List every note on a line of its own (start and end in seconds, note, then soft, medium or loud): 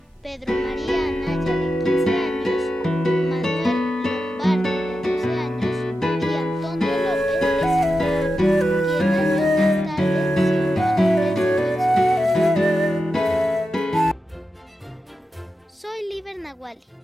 0.47 1.25 A3 medium
0.47 0.84 C#4 soft
0.47 0.84 F#4 soft
0.47 0.84 B4 soft
0.88 1.44 C#4 soft
0.88 1.44 F#4 soft
0.88 1.44 B4 medium
1.27 2.04 E3 medium
1.46 1.83 C#4 medium
1.46 1.83 F#4 soft
1.46 1.83 B4 medium
1.85 2.02 C#4 medium
1.85 2.03 F#4 medium
1.85 2.03 B4 medium
2.06 2.83 A3 medium
2.06 2.42 C#4 soft
2.06 2.43 F#4 soft
2.06 2.43 B4 medium
2.45 3.01 C#4 medium
2.45 3.02 F#4 soft
2.45 3.02 B4 medium
2.84 3.62 E3 medium
3.05 3.41 C#4 soft
3.05 3.41 F#4 soft
3.05 3.42 B4 medium
3.43 4.00 D4 soft
3.43 4.00 A4 medium
3.43 4.00 C#5 medium
3.65 4.42 B3 medium
4.04 4.60 D4 soft
4.04 4.60 A4 soft
4.04 4.61 C#5 medium
4.44 5.21 F#3 medium
4.64 5.00 D4 medium
4.64 5.00 A4 medium
4.64 5.00 C#5 medium
5.03 5.59 A3 soft
5.03 5.60 D4 medium
5.03 5.60 F#4 medium
5.23 6.00 B2 medium
5.62 5.88 A3 soft
5.62 5.89 D4 soft
5.62 5.89 F#4 medium
6.02 6.79 E3 medium
6.02 6.13 D4 medium
6.02 6.14 G#4 soft
6.02 6.14 B4 medium
6.21 6.78 D4 medium
6.21 6.78 G#4 soft
6.21 6.78 B4 medium
6.81 7.58 A3 medium
6.81 7.20 C#4 soft
6.81 7.20 G#4 medium
6.81 7.21 B4 soft
6.81 7.65 C#5 medium
7.41 7.97 C#4 soft
7.41 7.97 G#4 medium
7.41 7.98 B4 medium
7.61 8.37 E3 medium
7.61 7.84 F#5 medium
7.83 8.04 E5 medium
8.00 8.25 C#4 soft
8.00 8.25 G#4 soft
8.00 8.25 B4 soft
8.00 8.23 D5 medium
8.22 8.40 C#5 medium
8.38 9.16 E3 medium
8.38 8.78 G3 soft
8.38 8.79 D4 soft
8.38 8.79 F#4 medium
8.38 8.63 D5 medium
8.61 9.03 B4 medium
8.99 9.55 G3 soft
8.99 9.55 C#4 soft
8.99 9.56 F4 medium
8.99 9.40 C#5 medium
9.18 9.95 D#3 medium
9.38 9.78 D#5 medium
9.57 9.83 G3 medium
9.57 9.83 C#4 soft
9.57 9.84 F4 medium
9.97 10.75 D3 medium
9.97 10.34 F#3 soft
9.97 10.34 C#4 medium
9.97 10.35 E4 medium
9.97 10.79 C#5 medium
10.36 10.76 F#3 soft
10.36 10.76 C#4 soft
10.36 10.77 E4 medium
10.76 11.54 A2 medium
10.76 10.99 F#5 medium
10.97 11.33 F#3 medium
10.97 11.34 C#4 soft
10.97 11.34 E4 medium
10.97 11.19 E5 medium
11.17 11.39 D5 medium
11.36 11.92 A3 medium
11.36 11.93 D4 medium
11.36 11.93 F#4 medium
11.36 11.60 C#5 medium
11.57 12.34 B2 medium
11.57 11.77 D5 medium
11.78 12.19 F#5 medium
11.96 12.23 A3 medium
11.96 12.23 D4 soft
11.96 12.23 F#4 medium
12.17 12.58 E5 medium
12.35 13.12 E3 medium
12.35 12.47 G#3 soft
12.35 12.47 D4 soft
12.35 12.47 F#4 medium
12.56 13.12 G#3 medium
12.56 13.12 D4 soft
12.56 13.12 F#4 medium
12.56 12.95 D5 medium
13.14 13.91 A3 medium
13.14 13.54 C#4 soft
13.14 13.54 G#4 soft
13.14 13.54 B4 soft
13.14 13.63 E5 medium
13.74 14.10 C#4 soft
13.74 14.10 G#4 medium
13.74 14.10 B4 medium
13.93 14.11 E3 medium
13.93 14.11 A5 medium